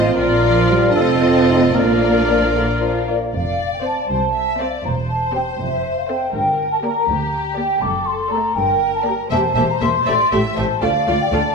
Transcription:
Already playing: bassoon F3, cello section C4, viola section F4, violin section C5 D#5, flute section D#5
0.17 double bass section A#1, bassoon F3, viola section F4, clarinet F4, oboe A#4, violin section A#4 D5, flute section D5
0.43 cello section F3
0.69 cello section G3, french horn section F4 D5
0.89 cello section D4
0.96 double bass section F1, bassoon F3, cello section C4, viola section F4, oboe A4, violin section A4 D#5, clarinet A4, flute section D#5
1.23 clarinet F4
1.49 clarinet D#4, french horn section A4 D#5
1.75 double bass section A#1, bassoon F3, cello section A#3, clarinet D4, viola section F4, oboe A#4, violin section A#4 D5, flute section D5
2.29 french horn section A#4 D5
2.55 bassoon D3
2.81 bassoon F3
3.08 bassoon A#3, french horn section A#4 D5
3.34 double bass section F1, cello section F2, violin section D5, flute section F5
3.72 flute section G5
3.83 viola section C4 C5, violin section C5, flute section A5
4.09 cello section C2, double bass section C2, violin section C5
4.34 violin section E5
4.60 viola section C4 C5, violin section C5 D5, flute section F5
4.84 double bass section E1, cello section E2, violin section C5, flute section A#5
5.09 flute section A5
5.35 viola section C4 G4, violin section C5, flute section G5
5.60 double bass section F1, cello section F2, flute section E5
5.98 flute section F5
6.09 viola section C4 A4, violin section C5, flute section G5
6.34 double bass section G1, cello section G2, violin section A#4, flute section G5
6.71 flute section A5
6.83 viola section A#3 G4, violin section D5, flute section A#5
7.08 cello section D2, double bass section D2, violin section G4
7.57 viola section A#3 G4, violin section D5, flute section G5
7.81 double bass section F#1, cello section F#2, violin section A4, flute section D6
8.06 flute section C6
8.31 viola section A3 A4, violin section D5, flute section A#5
8.56 double bass section G1, cello section G2, violin section A#4, flute section G5
8.94 flute section A5
9.06 viola section A#3 G4, violin section D5, flute section A#5
9.31 double bass section E1, cello section E2, viola section A#3 G4, violin section C5 E5, flute section A5
9.55 double bass section E1, cello section E2, viola section A#3 G4, violin section E5
9.70 flute section A#5
9.81 double bass section E1, cello section E2, viola section A#3 G4, violin section E5, flute section C6
10.06 double bass section A1, cello section A2, viola section A3 G4, violin section D5 E5
10.31 double bass section A1, cello section A2, viola section A3 G4, violin section E5
10.56 double bass section A1, cello section A2, viola section A3 G4, violin section C5 E5, flute section A5
10.82 cello section D2, double bass section D2, viola section A3 F4, violin section D5, flute section F5
11.07 cello section D2, double bass section D2, viola section A3 F4, violin section D5
11.21 flute section G5
11.32 cello section D2, double bass section D2, viola section A3 F4, violin section D5, flute section A5

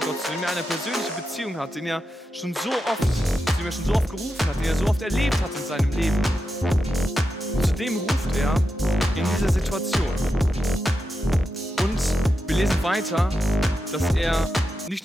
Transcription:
Already playing: ambient pad G#3 C4 F4 C5, string section F4 C5 F5 A#5, riser
0.02 synth stab C4 F4 G#4, clap, open hi-hat, shaker
0.15 fm bass F1
0.25 clap, closed hi-hat, shaker
0.38 closed hi-hat
0.48 clap, open hi-hat
0.71 snare, clap, closed hi-hat, shaker
0.84 fm bass F1, closed hi-hat
0.94 synth stab C4 F4 G#4, snare, clap, open hi-hat, shaker
2.56 snare
2.71 snare
2.87 snare
3.02 fm bass F1, ambient pad G#3 C4 F4 C5, kick, closed hi-hat, crash, sub drop, shaker
3.15 fm bass F1, snare, closed hi-hat
3.25 open hi-hat, shaker
3.38 closed hi-hat
3.48 kick, snare, clap, closed hi-hat, shaker
3.61 closed hi-hat
3.71 open hi-hat, shaker
3.84 fm bass F1
3.94 kick, closed hi-hat, shaker
4.07 closed hi-hat
4.18 open hi-hat
4.30 closed hi-hat
4.40 kick, snare, clap, closed hi-hat, shaker
4.53 fm bass F1, closed hi-hat
4.64 open hi-hat, shaker
4.87 kick, closed hi-hat, shaker
5.00 closed hi-hat
5.10 fm bass G#1, open hi-hat, shaker
5.23 closed hi-hat
5.32 kick, snare, clap, closed hi-hat, shaker
5.46 closed hi-hat
5.56 clap, open hi-hat, shaker
5.69 snare, closed hi-hat
5.79 kick, closed hi-hat, shaker
5.92 fm bass G#1, snare, closed hi-hat
6.02 open hi-hat, shaker
6.15 closed hi-hat
6.25 kick, snare, clap, closed hi-hat, shaker
6.38 closed hi-hat
6.48 open hi-hat, shaker
6.61 fm bass F2, closed hi-hat
6.71 fm bass F1, kick, closed hi-hat, shaker
6.84 fm bass F1, snare, closed hi-hat
6.94 open hi-hat, shaker
7.08 closed hi-hat
7.17 kick, snare, clap, closed hi-hat, shaker
7.30 closed hi-hat
7.41 open hi-hat, shaker
7.53 fm bass F1
7.64 kick, closed hi-hat, shaker
7.77 closed hi-hat
7.87 open hi-hat
8.00 closed hi-hat
8.10 kick, snare, clap, closed hi-hat, shaker
8.23 fm bass F1, closed hi-hat
8.33 open hi-hat, shaker
8.56 kick, closed hi-hat, shaker
8.69 closed hi-hat
8.79 fm bass G#1, open hi-hat, shaker
8.92 closed hi-hat
9.02 kick, snare, clap, closed hi-hat, shaker
9.15 fm bass F2, closed hi-hat
9.25 clap, open hi-hat, shaker
9.37 fm bass F1, snare, closed hi-hat
9.48 fm bass D#1, kick, closed hi-hat, shaker
9.61 snare, closed hi-hat
9.71 open hi-hat, shaker
9.84 closed hi-hat
9.94 fm bass F1, kick, snare, clap, closed hi-hat, shaker
10.07 closed hi-hat
10.17 fm bass F1, open hi-hat, shaker
10.30 fm bass F1, closed hi-hat
10.41 fm bass F1, ambient pad D#4 D#5, kick, closed hi-hat, shaker
10.53 fm bass F1, snare, closed hi-hat
10.64 open hi-hat, shaker
10.76 closed hi-hat
10.86 kick, snare, clap, closed hi-hat, shaker
11.00 closed hi-hat
11.10 open hi-hat, shaker
11.23 fm bass F1
11.33 kick, closed hi-hat, shaker
11.46 closed hi-hat
11.56 open hi-hat
11.69 closed hi-hat
11.79 kick, snare, clap, closed hi-hat, shaker
11.92 fm bass F1, closed hi-hat
12.02 open hi-hat, shaker
12.25 kick, closed hi-hat, shaker
12.38 closed hi-hat
12.48 fm bass G#1, open hi-hat, shaker
12.61 closed hi-hat
12.71 kick, snare, clap, closed hi-hat, shaker
12.84 closed hi-hat
12.94 clap, open hi-hat, shaker
13.06 snare, closed hi-hat
13.18 kick, closed hi-hat, shaker
13.30 fm bass G#1, snare, closed hi-hat
13.41 open hi-hat, shaker
13.53 closed hi-hat
13.63 kick, snare, clap, closed hi-hat, shaker
13.77 closed hi-hat
13.87 open hi-hat, shaker
14.00 fm bass F2, closed hi-hat
14.10 fm bass F1, kick, closed hi-hat, shaker
14.23 fm bass F1, snare, closed hi-hat
14.33 open hi-hat, shaker
14.46 closed hi-hat
14.55 kick, snare, clap, closed hi-hat, shaker
14.69 closed hi-hat
14.79 open hi-hat, shaker

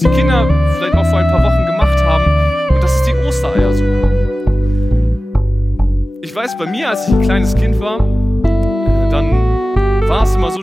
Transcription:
0.01 fm electric piano E3 C4, alto saxophone C5
0.06 fingered electric bass C2, fm electric piano D4 D5
0.50 fingered electric bass D2, alto saxophone D5
0.93 fingered electric bass E2, alto saxophone E5
1.38 fingered electric bass B1
1.81 fingered electric bass C2, alto saxophone D5
2.26 fingered electric bass D2
2.69 fingered electric bass C2, alto saxophone C5
3.13 alto saxophone B4
3.55 fingered electric bass G1, fm electric piano G3 D4 F#4
3.61 fm electric piano B4
4.03 fingered electric bass F#1
4.47 fingered electric bass G1
4.91 fingered electric bass A1
5.35 fingered electric bass G1
5.79 fingered electric bass F#1
6.48 fm electric piano G5
6.67 fm electric piano F#5
6.91 fm electric piano D5
7.08 fingered electric bass G1, fm electric piano G3 B3 F#4
7.13 fm electric piano A4
7.55 fingered electric bass A1
7.99 fingered electric bass G1
8.44 fingered electric bass F#1, alto saxophone E4
8.87 fingered electric bass G1
9.31 fingered electric bass A1, alto saxophone F#4
9.76 fingered electric bass G1, alto saxophone G4
10.01 alto saxophone A4
10.20 fingered electric bass G1, alto saxophone F#4

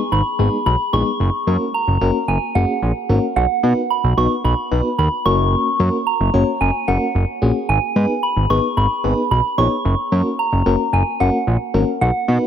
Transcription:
Already playing: synth bell C#6
0.12 analog synth bass G#1, synth bell B5
0.39 analog synth bass G#1, fm electric piano G#3 B3 D#4 G#4
0.66 analog synth bass B1, synth bell B5
0.93 analog synth bass A#1, fm electric piano G#3 B3 D#4 G#4, synth bell C#6
1.20 analog synth bass F#1
1.47 analog synth bass F#2, fm electric piano A#3 C#4 F#4 A#4
1.74 synth bell A#5
1.88 analog synth bass F#1
2.01 analog synth bass F#1, fm electric piano A#3 C#4 F#4 A#4
2.28 analog synth bass F#1, synth bell G#5
2.55 analog synth bass F#1, fm electric piano A#3 C#4 F#4 G#4, synth bell F#5
2.82 analog synth bass A#1
3.09 analog synth bass G#1, fm electric piano A#3 C#4 F#4 A#4
3.36 analog synth bass B1, synth bell F#5
3.63 analog synth bass B2, fm electric piano B3 D#4 F#4 B4
3.90 synth bell B5
4.04 analog synth bass B1
4.17 analog synth bass B1, fm electric piano B3 D#4 F#4 B4, synth bell C#6
4.44 analog synth bass B1, synth bell B5
4.71 analog synth bass B1, fm electric piano B3 D#4 F#4 B4
4.98 analog synth bass D#2, synth bell B5
5.26 analog synth bass F#1, fm electric piano A#3 C#4 F#4 A#4, synth bell C#6
5.80 analog synth bass F#2, fm electric piano A#3 C#4 F#4 A#4
6.07 synth bell A#5
6.20 analog synth bass F#1
6.34 analog synth bass F#1, fm electric piano A#3 C#4 F#4 C#5
6.61 analog synth bass F#1, synth bell G#5
6.88 analog synth bass F#1, fm electric piano A#3 C#4 F#4 A#4, synth bell F#5
7.15 analog synth bass F#1
7.42 analog synth bass A#1, fm electric piano A#3 C#4 F#4 G#4
7.69 analog synth bass G#1, synth bell G#5
7.96 analog synth bass G#2, fm electric piano B3 D#4 G#4 B4
8.23 synth bell B5
8.36 analog synth bass G#1
8.50 analog synth bass G#1, fm electric piano B3 D#4 G#4 B4, synth bell C#6
8.77 analog synth bass G#1, synth bell B5
9.04 analog synth bass G#1, fm electric piano B3 D#4 G#4 B4
9.31 analog synth bass B1, synth bell B5
9.58 analog synth bass A#1, fm electric piano B3 D#4 G#4 C#5, synth bell C#6
9.85 analog synth bass F#1
10.12 analog synth bass F#2, fm electric piano A#3 C#4 F#4 A#4
10.39 synth bell A#5
10.53 analog synth bass F#1
10.66 analog synth bass F#1, fm electric piano A#3 C#4 F#4 A#4
10.93 analog synth bass F#1, synth bell G#5
11.20 analog synth bass F#1, fm electric piano A#3 C#4 F#4 A#4, synth bell F#5
11.47 analog synth bass A#1
11.74 analog synth bass G#1, fm electric piano A#3 C#4 F#4 A#4
12.01 analog synth bass B1, synth bell F#5
12.28 analog synth bass B2, fm electric piano B3 D#4 F#4 B4

